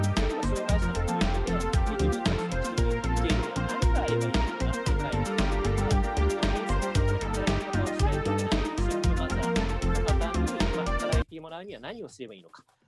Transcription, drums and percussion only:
0.04 cabasa
0.17 snare, closed hi-hat, cabasa
0.30 cabasa
0.43 closed hi-hat
0.56 cabasa
0.69 kick, closed hi-hat, cabasa
0.82 cabasa
0.95 closed hi-hat
1.08 cabasa
1.21 snare, closed hi-hat, cabasa
1.34 cabasa
1.47 closed hi-hat
1.60 cabasa
1.73 kick, closed hi-hat, cabasa
1.86 cabasa
1.99 closed hi-hat
2.12 cabasa
2.26 snare, closed hi-hat, cabasa
2.38 cabasa
2.52 closed hi-hat
2.65 cabasa
2.78 kick, closed hi-hat, cabasa
2.91 cabasa
3.04 closed hi-hat
3.17 cabasa
3.30 snare, closed hi-hat, cabasa
3.43 cabasa
3.56 closed hi-hat
3.69 cabasa
3.82 kick, closed hi-hat, cabasa
3.95 cabasa
4.08 closed hi-hat
4.21 cabasa
4.34 snare, closed hi-hat, cabasa
4.47 cabasa
4.60 closed hi-hat
4.73 cabasa
4.86 kick, closed hi-hat, cabasa
4.99 cabasa
5.12 closed hi-hat
5.25 cabasa
5.38 snare, closed hi-hat, cabasa
5.51 cabasa
5.65 closed hi-hat
5.78 cabasa
5.91 kick, closed hi-hat, cabasa
6.04 cabasa
6.17 closed hi-hat
6.30 cabasa
6.43 snare, closed hi-hat, cabasa
6.56 cabasa
6.69 closed hi-hat
6.82 cabasa
6.95 kick, closed hi-hat, cabasa
7.08 cabasa
7.21 closed hi-hat
7.34 cabasa
7.47 snare, closed hi-hat, cabasa
7.60 cabasa
7.73 closed hi-hat
7.86 cabasa
7.99 kick, closed hi-hat, cabasa
8.13 cabasa
8.25 closed hi-hat
8.39 cabasa
8.52 snare, closed hi-hat, cabasa
8.65 cabasa
8.78 closed hi-hat
8.91 cabasa
9.04 kick, closed hi-hat, cabasa
9.17 cabasa
9.30 closed hi-hat
9.43 cabasa
9.56 snare, closed hi-hat, cabasa
9.69 cabasa
9.82 closed hi-hat
9.95 cabasa
10.08 kick, closed hi-hat, cabasa
10.21 cabasa
10.34 closed hi-hat
10.47 cabasa
10.60 snare, closed hi-hat, cabasa
10.73 cabasa
10.86 closed hi-hat
10.99 cabasa
11.12 kick, closed hi-hat, cabasa

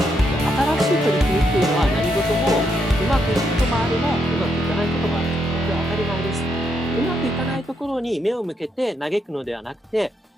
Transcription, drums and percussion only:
0.19 kick, open hi-hat
0.39 open hi-hat
0.61 open hi-hat
0.80 snare, open hi-hat
1.01 snare, open hi-hat
1.21 kick, open hi-hat
1.41 kick, open hi-hat
1.62 snare, open hi-hat
1.83 kick, open hi-hat
2.03 open hi-hat
2.25 open hi-hat
2.47 snare, open hi-hat
2.69 open hi-hat
2.90 kick, open hi-hat
3.13 kick, open hi-hat
3.36 snare, open hi-hat
3.58 kick, crash

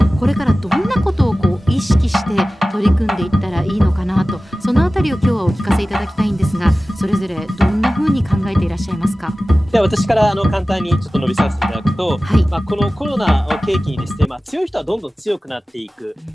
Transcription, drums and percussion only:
0.00 taiko, taiko low-mid, taiko mid, taiko high, high woodblock
0.12 taiko low-mid, taiko mid
0.24 taiko low-mid, taiko mid, taiko high, high woodblock
0.36 taiko high, high woodblock
0.48 taiko low-mid, taiko mid, taiko high, high woodblock
0.72 taiko rim, taiko high, high woodblock
0.84 taiko high, high woodblock
0.96 taiko, taiko high, high woodblock
1.19 taiko low-mid, taiko mid, taiko high, high woodblock
1.32 taiko high, high woodblock
1.43 taiko low-mid, taiko mid, taiko high, high woodblock
1.67 taiko low-mid, taiko mid, high woodblock
1.78 taiko high, high woodblock
1.91 taiko, taiko low-mid, taiko mid, taiko high, high woodblock
2.14 taiko rim, taiko high, high woodblock
2.26 taiko high, high woodblock
2.38 taiko rim, taiko high, high woodblock
2.62 taiko rim, taiko high, high woodblock
2.73 high woodblock
2.85 taiko, taiko low-mid, taiko mid, taiko high, high woodblock
3.09 taiko rim, taiko high, high woodblock
3.21 taiko high, high woodblock
3.33 taiko low-mid, taiko mid, taiko high, high woodblock
3.56 taiko low-mid, taiko mid, high woodblock
3.68 taiko high, high woodblock
3.80 taiko, taiko low-mid, taiko mid, taiko high, high woodblock
4.16 taiko low-mid, taiko mid, taiko high, high woodblock
4.29 taiko high, high woodblock
4.53 taiko high, high woodblock
4.65 taiko high, high woodblock
4.75 taiko, taiko low-mid, taiko mid, taiko high, high woodblock
4.98 taiko low-mid, taiko mid, taiko high, high woodblock
5.12 taiko high, high woodblock
5.23 taiko low-mid, taiko mid, taiko high, high woodblock
5.47 taiko low-mid, taiko mid, taiko high
5.59 taiko high, high woodblock
5.70 taiko rim, taiko, taiko high, high woodblock
5.94 taiko rim, taiko high, high woodblock
6.07 high woodblock
6.18 taiko low-mid, taiko mid, taiko high, high woodblock
6.30 taiko low-mid, taiko mid
6.42 taiko low-mid, taiko mid, taiko high, high woodblock
6.54 taiko high, high woodblock
6.65 taiko, taiko low-mid, taiko mid, taiko high, high woodblock
6.89 taiko high, high woodblock
7.01 taiko high, high woodblock
7.13 taiko high, high woodblock
7.37 taiko high, high woodblock
7.49 taiko high, high woodblock
7.61 taiko rim, taiko, taiko high, high woodblock
7.83 taiko rim, taiko high, high woodblock
7.95 taiko high, high woodblock
8.07 taiko low-mid, taiko mid, taiko high, high woodblock
8.20 taiko low-mid, taiko mid
8.31 taiko low-mid, taiko mid, taiko high, high woodblock
8.43 taiko high, high woodblock
8.55 taiko, taiko low-mid, taiko mid, taiko high, high woodblock
8.79 taiko high
8.91 taiko high, high woodblock
9.03 taiko high, high woodblock
9.26 taiko high, high woodblock
9.38 taiko high, high woodblock
9.49 taiko, taiko low-mid, taiko mid, taiko high, high woodblock
9.73 taiko high, high woodblock
9.85 taiko low-mid, taiko mid, taiko high, high woodblock
9.97 taiko low-mid, taiko mid, taiko high, high woodblock
10.09 taiko low-mid, taiko mid
10.21 taiko low-mid, taiko mid, taiko high, high woodblock
10.32 taiko high, high woodblock
10.43 taiko, taiko low-mid, taiko mid, taiko high, high woodblock
10.68 taiko high, high woodblock
10.80 taiko high, high woodblock
10.91 taiko low-mid, taiko mid, taiko high, high woodblock
11.15 taiko low-mid, taiko mid, taiko high, high woodblock
11.27 taiko high, high woodblock
11.38 taiko rim, taiko, taiko high, high woodblock
11.40 taiko rim
11.62 taiko rim, taiko high, high woodblock
11.75 taiko high, high woodblock
11.85 taiko low-mid, taiko mid, taiko high, high woodblock
12.09 taiko low-mid, taiko mid, taiko high, high woodblock
12.21 taiko low-mid, taiko mid, high woodblock
12.33 taiko, taiko low-mid, taiko mid, taiko high, high woodblock
12.57 taiko high, high woodblock
12.69 taiko high, high woodblock
12.80 taiko low-mid, taiko mid, taiko high, high woodblock
13.05 taiko high, high woodblock
13.16 taiko high, high woodblock
13.27 taiko rim, taiko, taiko high, high woodblock
13.50 taiko rim, taiko high, high woodblock
13.63 taiko high, high woodblock
13.74 taiko low-mid, taiko mid, taiko high, high woodblock
13.86 taiko low-mid, taiko mid
13.97 taiko low-mid, taiko mid, taiko high, high woodblock
14.10 taiko high, high woodblock
14.21 taiko, taiko low-mid, taiko mid, high woodblock

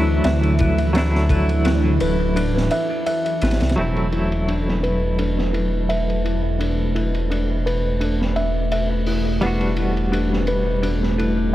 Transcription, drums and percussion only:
0.24 snare, ride
0.43 ride
0.59 kick, ride
0.78 ride
0.95 snare, ride
1.15 snare
1.29 kick, ride
1.49 ride
1.65 snare, ride
2.00 ride
2.37 ride
2.57 snare
2.71 ride
3.06 ride
3.26 ride
3.42 snare, ride
3.51 snare, ride
3.60 snare, ride
3.69 snare, ride
3.77 ride
3.96 ride
4.12 ride
4.32 ride
4.48 ride
4.68 snare
4.84 ride
5.19 ride
5.38 snare
5.54 ride
5.90 ride
6.10 ride
6.25 ride
6.61 ride
6.96 ride
7.14 ride
7.32 ride
7.67 ride
8.01 ride
8.22 snare
8.36 ride
8.72 ride
9.06 open hi-hat
9.41 ride
9.61 ride
9.77 ride
9.97 ride
10.13 ride
10.33 snare
10.47 ride
10.83 ride
11.03 snare
11.19 ride

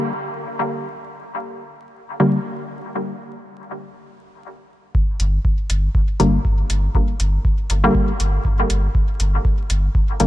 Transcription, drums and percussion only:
4.95 kick
5.20 closed hi-hat
5.45 kick
5.70 closed hi-hat
5.95 kick
6.20 closed hi-hat
6.45 kick
6.70 closed hi-hat
6.95 kick
7.20 closed hi-hat
7.45 kick
7.70 closed hi-hat
7.95 kick
8.20 closed hi-hat
8.45 kick
8.70 closed hi-hat
8.95 kick
9.20 closed hi-hat
9.45 kick
9.70 closed hi-hat
9.95 kick
10.20 closed hi-hat

